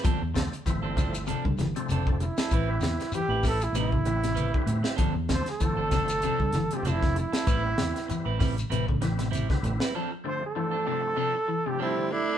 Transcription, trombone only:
X:1
M:4/4
L:1/16
Q:"Swing 16ths" 1/4=97
K:Gmix
V:1 name="Trombone"
z12 z2 E2- | E4 G2 A E E8 | z2 c A8 G E2 E2- | E6 z8 z2 |
z2 c A8 G E2 E2 |]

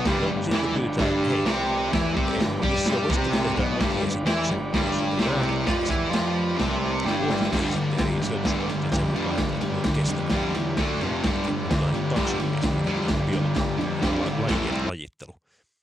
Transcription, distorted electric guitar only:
X:1
M:4/4
L:1/8
Q:1/4=129
K:Gmix
V:1 name="Distorted electric guitar" clef=bass
[G,,G,] G,, [E,E] G,, [G,,G,]2 [C,C]2 | [E,E] [C,C] G,, [G,G]2 [C,C]2 [B,,B,] | [G,,G,] G,, [E,E] G,, [G,,G,]2 [C,C]2 | [F,F] [E,E] [F,F]2 [C,C]2 [G,,G,]2 |
[G,,D,G,] [G,,D,] [G,,D,] [G,,D,] [G,,D,G,] [G,,D,] [G,,D,] [G,,D,G,] | [G,,D,] [G,,D,] [G,,D,] [G,,D,] [G,,D,G,] [G,,D,] [D,A,D] [F,,C,F,] | [G,,D,G,] [G,,D,] [G,,D,] [G,,D,] [G,,D,G,] [G,,D,] [G,,D,] [G,,D,G,] | [G,,D,] [G,,D,] [G,,D,] [G,,D,] [G,,D,G,] [G,,D,] [A,,E,A,] [C,G,C] |]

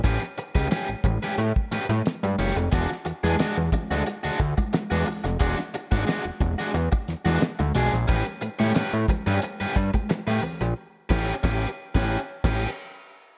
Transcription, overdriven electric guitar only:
X:1
M:4/4
L:1/16
Q:1/4=90
K:A
V:1 name="Overdriven electric guitar"
[C=GB] z2 [CGB] [CGB] z2 [CGB] z2 [CGB] z3 [CGc] z | [G,DF] z2 [G,DG] [G,DF] z2 [G,DF] z [G,DF] z3 [G,DF] z2 | [G,DF] z2 [G,DF] [G,DF] z2 [G,DF] z3 [G,DF] z2 [G,DG] z | [C=GB] z2 [CGc] [CGB] z2 [CGB] z [CGB] z3 [CGB] z2 |
z2 [C=GB]2 [CGB]2 z [CGB]2 z [CGB]2 z4 |]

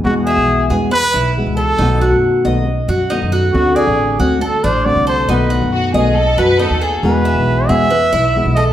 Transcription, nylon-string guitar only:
X:1
M:4/4
L:1/8
Q:1/4=137
K:E
V:1 name="Nylon-string guitar"
[B,,E,G,B,F]3 [E,G,B,F] z2 [E,G,B,F]2 | [B,,D,A,B,F]3 [D,A,B,F] z2 [D,A,B,F]2 | [=D,A,=CF]3 [A,CF] z2 [D,A,CF]2 | [B,,D,A,B,F]3 [D,A,B,F] z2 [D,A,B,F]2 |
[B,,E,G,B,F]3 [E,G,B,F] z2 [E,G,B,F]2 |]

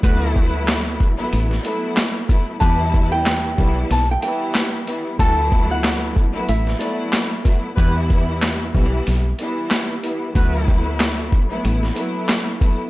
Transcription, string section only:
X:1
M:4/4
L:1/16
Q:"Swing 16ths" 1/4=93
K:Dmix
V:1 name="String section"
[F,A,B,E]6 z [F,A,B,E]2 z [F,A,B,E]4 [F,A,B,E]2 | [E,G,B,E]6 [E,G,B,E]3 z [E,G,B,E]4 [E,G,B,E]2 | [F,A,B,E]6 z [F,A,B,E]2 z [F,A,B,E]4 [F,A,B,E]2 | [E,G,B,E]6 [E,G,B,E]3 z [E,G,B,E]4 [E,G,B,E]2 |
[F,A,B,E]6 z [F,A,B,E]2 z [F,A,B,E]4 [F,A,B,E]2 |]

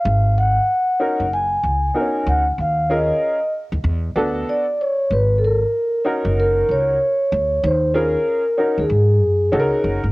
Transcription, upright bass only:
X:1
M:4/4
L:1/16
Q:"Swing 16ths" 1/4=95
K:G#dor
V:1 name="Upright bass" clef=bass
G,,,4 z3 F,,,3 C,,2 z2 =D,,2 | D,,4 z3 D,, =E,,2 =D,,2 z4 | G,,,4 z3 F,,,3 C,,2 z2 =D,,2 | D,,4 z3 D,, G,,2 F,,2 C,, z F,,, =G,,, |]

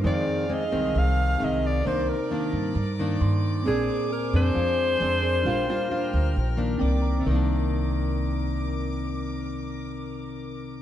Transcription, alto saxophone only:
X:1
M:4/4
L:1/8
Q:1/4=133
K:Cm
V:1 name="Alto saxophone"
d2 e2 f2 e d | c B4 z3 | A2 B c4- c- | c6 z2 |
z8 | z8 |]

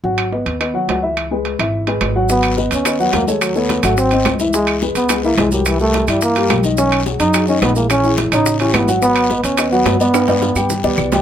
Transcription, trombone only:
X:1
M:4/4
L:1/8
Q:1/4=214
K:G#m
V:1 name="Trombone"
z8 | z8 | B,2 z C2 B, A, G, | F, B,2 =A, ^B,3 z |
G,2 z B,2 A, G, F, | E, =A,2 =G, ^A,3 z | C2 z D2 C B, A, | C2 z D2 C B, z |
B,3 C2 B,2 B,- | B,4- B, =G,2 G, |]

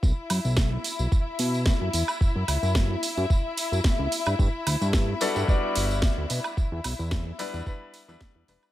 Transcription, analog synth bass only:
X:1
M:4/4
L:1/16
Q:"Swing 16ths" 1/4=110
K:Bm
V:1 name="Analog synth bass" clef=bass
B,,, z F,, B,,,2 z2 B,,, z2 B,,2 z F,, E,, z | F,, F,, C,, F,,2 z2 F,, z3 F,, z C,, z G,, | G,, z D,, G,,2 z2 G,, z2 G,,,2 z D,, B,, z | E,, E,, B,,, E,,2 z2 E,, z3 E,, z E,, E,,, z |]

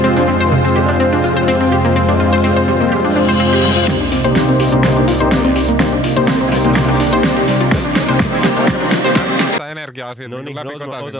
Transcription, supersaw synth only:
X:1
M:4/4
L:1/16
Q:1/4=125
K:Cm
V:1 name="Supersaw synth"
[A,CFc]16- | [A,CFc]16 | [C,B,EGc] z2 [C,B,EGc]4 [C,B,EGc]3 z [C,B,EGc] [C,B,EGd] z3 | [C,B,EGc] z2 [C,B,EGc]4 [C,B,EGc]3 z [C,B,EGc] [C,B,EGd] z3 |
[C,B,EGc] z2 [C,B,EGc]4 [C,B,EGc]3 z [C,B,EGc] [EGd] z3 |]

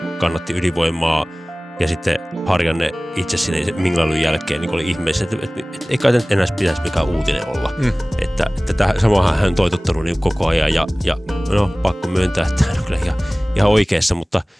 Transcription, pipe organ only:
X:1
M:4/4
L:1/8
Q:"Swing 16ths" 1/4=104
K:F
V:1 name="Pipe organ"
c8 | A4 F4- | F8 | z8 |
z8 | z8 |]
V:2 name="Pipe organ" clef=bass
[F,D]8 | [D,B,]4 [C,A,]4 | [D,C]8 | z8 |
z8 | z8 |]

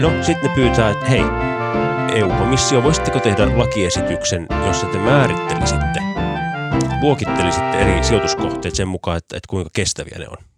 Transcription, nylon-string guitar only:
X:1
M:4/4
L:1/8
Q:1/4=108
K:F
V:1 name="Nylon-string guitar"
[F,G,CF] z [F,G,CF] z [F,A,DF] z [F,A,DF] z | [=B,,D,G,=B,F] z [B,,D,G,B,F] z [C,G,CDG] z [C,G,CDG] z | [D,A,DF] z [D,A,DF] z [D,G,=B,F] z [D,G,B,F] z | [C,E,B,CE] z [C,E,B,CE] z [C,E,B,CE] z [C,E,B,CE] z |]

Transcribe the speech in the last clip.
No, sitten ne pyytää, että hei, EU-komissio, voisitteko tehdä lakiesityksen, jossa te määrittelisitte, luokittelisitte eri sijoituskohteet sen mukaan, että, että kuinka kestäviä ne on.